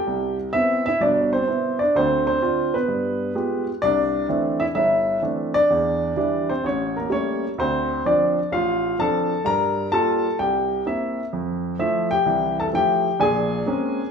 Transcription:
upright piano
Already playing: G4 G5
0.07 C2
0.53 B3 C4 E4 E5
0.86 E4 E5
1.00 G1 B2 D4 D5
1.33 C4 C5
1.47 B3 C4 E4
1.79 D4 D5
1.95 D2 D3 C4 C5
2.27 C4 C5
2.42 C4 D4 F4
2.74 B3 B4
2.88 G2
3.35 G#3 B3 F4 G4
3.82 C2 D4 D5
4.29 E3 A3 C4 D4
4.60 E4 E5
4.75 G1 E4 E5
5.22 E3 A3 C4 D4
5.54 D4 D5
5.70 E2
6.16 E3 G3 D4
6.50 C4 C5
6.64 A1 C#4 C#5
6.97 A#3 A#4
7.10 G3 A3 A#3 C#4 C#5
7.58 D2 C4 C5
8.05 F3 C4 D4 D5
8.52 A1 F4 F5
8.99 F3 C4 D4 A4 A5
9.45 G2 A#4 A#5
9.92 G3 A#3 F4 A4 A5
10.39 C2 G4 G5
10.86 A#3 C4 E4 E5
11.33 F2
11.79 F3 A3 E4 E5
12.11 G4 G5
12.26 C2 E3
12.60 A4 A5
12.73 F3 A3 E4 G4 G5
13.20 A#1 A#2 G#4 G#5
13.66 G#3 A#3 C4 C#4

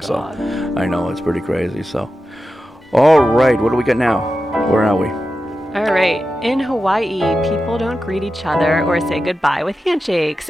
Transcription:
grand piano
Already playing: G2 G4 C#5 E5 G5
0.37 G3 A#3 D4 E4
0.83 G5 A#5
0.89 D6 E6
3.16 D2 D5 G5 B5 D6
4.07 C#5 F#5 A5 C#6
4.53 F#3 A3 D4 F#4 B4 E5 G5 B5
5.87 A4 D5 F#5 A5
7.20 E2 G#4 C#5 E5 G#5
8.52 E3 F#3 D4 F#4 B4 E5 G#5 B5

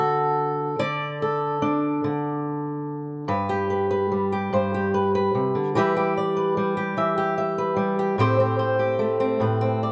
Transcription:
steel-string acoustic guitar
Already playing: D3 D4 A4 B4
0.00 F#4
0.79 D3 D5
1.22 A4
1.62 D4
2.04 D3
3.28 G2 B4
3.49 G4
3.70 B4
3.91 B4
4.12 G3
4.32 G4
4.53 G2 C5
4.74 G4
4.94 B4
5.15 B4
5.35 C3
5.55 D3
5.75 E3 G3 G4 B4 E5
5.97 G4
6.17 D5
6.37 B4
6.57 G3
6.77 G4
6.97 E3 E5
7.18 G4
7.38 E5
7.58 B4
7.77 G3
7.99 G4
8.18 A2 A3 C4 G4 C5
8.40 C4
8.59 C5
8.79 G4
8.99 A3
9.20 C4
9.40 A2 B4
9.61 C4
9.83 D5

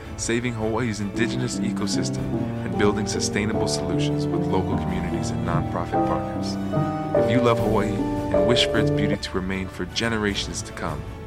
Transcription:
grand piano
1.14 C2
1.53 G2
1.93 C3
2.33 A#2
2.73 G3
3.14 A#3
3.54 D2
3.93 D3
4.32 F3
4.72 D#2
5.11 A#2
5.53 D#3
5.93 C2 C5 D#5 G5
6.35 G2
6.73 D#3 D#5
7.14 A#2 G4 A#4 D5
7.57 G3
7.98 D4
8.34 D2 F4 G#4 D5
8.77 D3

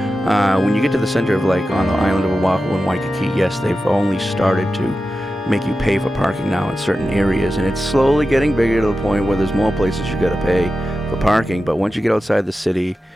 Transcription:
pipe organ
Already playing: C4 G4
0.00 A#2
0.55 C3 G#4
1.11 D3
1.69 D#2 D#3 A#3 D4 C5
2.28 D3
2.88 C3 A#4
3.50 A#2
4.14 G#2 G#4
4.80 A#2
5.48 C3
6.20 D3
6.93 D#1 D#2 A#2 G3 A#3 D#4 G4

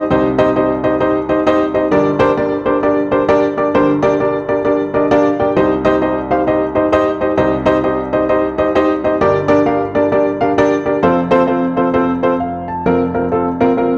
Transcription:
upright piano
0.10 C2 C3 D#4 G4 C5 D#5
0.38 D#4 G4 C5 D#5
0.56 D#4 G4 C5 D#5
0.84 D#4 G4 C5 D#5
1.00 D#4 G4 C5 D#5
1.29 D#4 G4 C5 D#5
1.47 D#4 G4 C5 D#5
1.74 D#4 G4 C5 D#5
1.91 G1 G2 D4 G4 A#4 D5
2.19 D4 G4 A#4 C5
2.37 D4 G4 A#4 D5
2.66 D4 G4 A#4 C5
2.83 D4 G4 A#4 D5
3.11 D4 G4 A#4 C5
3.29 D4 G4 A#4 D5
3.57 D4 G4 A#4 D5
3.74 G1 G2 D4 G4 A#4 C5
4.03 D4 G4 A#4 D5
4.20 D4 G4 A#4 D5
4.48 D4 G4 A#4 D5
4.65 D4 G4 A#4 D5
4.94 D4 G4 A#4 D5 D#5
5.11 D4 G4 A#4 D5 F5
5.40 D4 G4 A#4 D5 G5
5.56 C2 C3 D#4 G4 C5 D#5
5.85 D#4 G4 C5 D#5
6.02 D#4 G4 C5 D#5
6.31 D#4 G4 C5 F5
6.47 D#4 G4 C5 D#5
6.75 D#4 G4 C5 D#5
6.92 D#4 G4 C5 D#5
7.21 D#4 G4 C5 D#5
7.37 C2 C3 D#4 G4 C5 D#5
7.66 D#4 G4 C5 D#5
7.83 D#4 G4 C5 D#5
8.13 D#4 G4 C5 D#5
8.29 D#4 G4 C5 D#5
8.58 D#4 G4 C5 D#5
8.75 D#4 G4 C5 D#5
9.04 D#4 G4 C5 D#5
9.21 G1 G2 D4 G4 A#4 D5
9.48 D4 G4 A#4 D5
9.66 D4 G4 A#4 F5
9.95 D4 G4 A#4 D5
10.12 D4 G4 A#4 D5
10.41 D4 G4 A#4 F5
10.58 D4 G4 A#4 D5
10.86 D4 G4 A#4 D5
11.03 F1 F2 C4 F4 A4 C5
11.31 C4 F4 A4 C5
11.47 C4 F4 A4 C5
11.77 C4 F4 A4 C5
11.93 C4 F4 A4 C5
12.23 C4 F4 A4 C5
12.40 F5
12.68 A5
12.86 F1 F2 C4 F4 A#4
13.14 C4 F4 A#4
13.32 C4 F4 A4
13.61 C4 F4 A#4
13.77 C4 F4 A#4

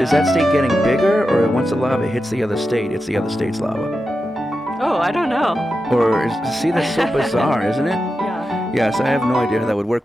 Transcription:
grand piano
Already playing: E5
0.11 F#2 F#5
0.27 E5
0.40 D5
0.70 F#3 A3 D4 C#5
0.83 E5
0.98 D5
1.28 G2 E3 B3 E4 C#5
1.44 A4
1.57 B4
1.89 A2 B4
2.52 A3 D4 F#4 A4
3.15 A2 A3 C#4 E4
3.76 D3 A4 D5
3.92 A3 C#5 E5
4.06 D4 D5 F#5
4.23 A3
4.36 D3 F#5 A5
4.52 D4 A5 C#6
4.67 A3 G5 B5
4.82 D4 E5 G5
4.95 D3 F#5 A5
5.12 A3
5.25 D4 D5 F#5
5.41 A3
5.55 E3 E5 G5
5.71 A3 G5 B5
5.85 C#4 F#5 A5
6.00 A3 A5 C#6
6.12 E3 G5 B5
6.30 C#4 F#5 A5
6.43 A3 E5 G5
6.60 C#4
6.72 E3 D5 F#5
6.88 A3
7.03 C#4 C#5 E5
7.18 A3 A4 C#5
7.32 F#3 A4 D5
7.47 A3
7.61 D4 D5 F#5
7.78 A3
7.91 F#3 F#5 A5
8.06 D4
8.19 A3 G5 B5
8.36 D4
8.50 F#3 F#5 A5
8.67 A3
8.79 D4 E5 G5
8.94 A3 G5 B5
9.05 B3 F#5 A5
9.22 D4 A5 C#6
9.35 F#4 F#5 B5
9.52 D4
9.64 B3

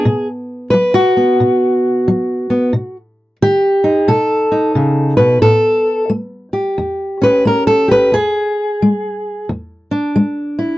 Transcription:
steel-string acoustic guitar
Already playing: B3 G#4
0.05 B2
0.70 F#3 B4
0.94 F#4
1.17 B3
1.40 B2
2.08 F#3
2.50 B3
2.73 B2
3.42 D#3 G4
3.84 D#4
4.08 B2 A4
4.52 D#4
4.75 C#3
5.17 B2 B4
5.42 A2 A4
6.10 A3
6.53 G4
6.78 E2
7.21 C#4 B4
7.45 A3 A#4
7.67 A4
7.88 G4 B4
8.12 E2 G#4
8.82 G#3
9.49 E2
9.91 D4
10.16 G#3
10.59 E4

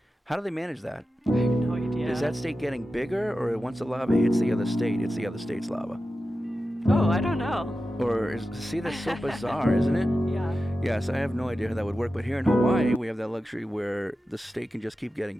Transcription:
upright piano
1.26 B1 B2 G#3 D#4 B4
4.07 A#1 A#2 F#3 E4 A#4
6.85 G#1 G#2 G#3 F4
6.90 C#5
9.63 F#1 F#2 A#3 F#4 C#5
12.46 B1 B2 G#3 D#4 B4
12.92 G#3

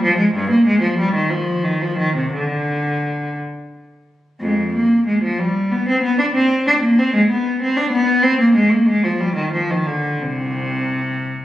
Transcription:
cello
0.03 F3
0.18 G#3
0.34 G2
0.51 A#3
0.67 G#3
0.82 F3
0.99 G3
1.15 D#3
1.30 F3
1.64 D#3
1.81 F3
1.98 D#3
2.17 C3
2.33 D3
4.40 F2 G#3
4.73 A#3
5.07 G#3
5.23 F3
5.39 G3
5.72 B3
5.89 C4
6.03 B3
6.19 D4
6.34 C4
6.67 D4
6.82 A#3
6.99 C4
7.15 G#3
7.30 B3
7.62 C4
7.77 D4
7.92 B3
8.23 C4
8.40 A#3
8.55 G#3
8.71 A#3
8.87 G#3
9.04 F3
9.20 G3
9.36 D#3
9.53 F3
9.70 D#3
9.87 D3
10.21 C2 C3

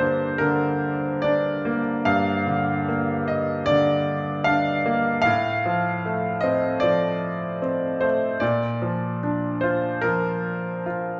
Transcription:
grand piano
Already playing: G2 D3 A#3 D5
0.00 D4 C5
0.38 D3 A#4
1.22 D4 D5
1.65 A#3
2.05 G2 F5
2.47 D3
2.88 A#3
3.28 D#5
3.66 D3 D5
4.44 D4 F5
4.86 A#3
5.22 A2 F5
5.66 F3
6.06 A3
6.41 C4 D#5
6.80 F3 D5
7.62 C4
8.01 A3 C5
8.40 A#2 D5
8.82 F3
9.23 D4
9.61 F4 C5
10.01 F3 A#4
10.86 F4

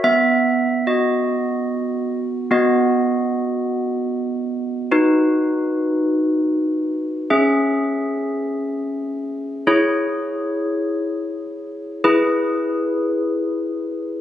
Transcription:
handbells
0.04 B3 E5
0.87 F#4 D#5
2.51 B3 F#4 D#5
4.91 D#4 F#4 B4
7.30 C#4 G#4 E5
9.67 E4 G#4 C#5
12.04 E4 G#4 B4

